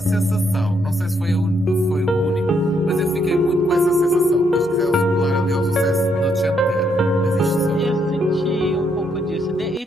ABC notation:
X:1
M:6/8
L:1/8
Q:3/8=49
K:Abmix
V:1 name="Tine electric piano"
z4 G B | A G F F G B | B2 d2 c B | A2 G G2 z |]
V:2 name="Tine electric piano" clef=bass
[A,,G,D]3 [A,,G,D] z2 | [E,G,D] z4 z | [A,,G,D] z4 [A,,G,D] | [E,G,D]3 z3 |]